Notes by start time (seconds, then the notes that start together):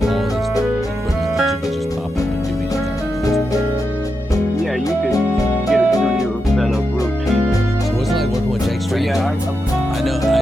0.01 A1 A3 B3 C#4 G#4 B4 C#5, kick, cross-stick, snare
0.06 C#4
0.28 A3, snare
0.54 C#4 G#4 B4, cross-stick, snare
0.59 B3
0.82 G#3, kick, snare
1.08 E2 E3, kick, snare
1.12 A3
1.36 C#4, snare
1.62 C#4 G#4 B4, cross-stick, snare
1.89 kick, snare
2.16 F#1 F#2 E3 A3 C#4 F#4 E5, kick, snare
2.43 snare
2.69 E3 A3 C#4, cross-stick, snare
2.74 C#4
2.97 D#4, kick, snare
3.23 B1 B2 A3 D#4 G#4 C#5 D#5, kick, snare
3.50 A3 C#4 D#4 G#4, cross-stick, snare
3.77 snare
3.81 D#4
4.04 kick, snare
4.30 E2 E3 G#3 C#4 F#4 F#5, kick, cross-stick, snare
4.57 snare
4.85 E4, cross-stick, snare
5.10 G#3 C#4 F#4, kick, snare
5.37 B1 B2, kick, snare
5.65 E4, snare
5.91 G#3 C#4 F#4, cross-stick, snare
5.96 F#4
6.18 kick, snare
6.44 C#2 C#3 G#3 B3 C#4 F4 B4 F5, kick, snare
6.72 snare
6.98 cross-stick, snare
7.03 D#4
7.25 G#3 B3 F4, kick, snare
7.52 G#1 G#2, kick, snare
7.79 D#4, cross-stick, snare
8.06 G#3 B3 F4, snare
8.33 kick, snare
8.59 F#2 E3 A3 C#4 E4 A4 F#5, kick, cross-stick, snare, shaker
8.87 snare, shaker
9.13 E3 A3 C#4, cross-stick, snare
9.40 kick, snare, shaker
9.67 C#2 C#3, kick, snare, shaker
9.71 F#4
9.94 D#4, snare, shaker
10.20 E3 A3 C#4 E4, cross-stick, snare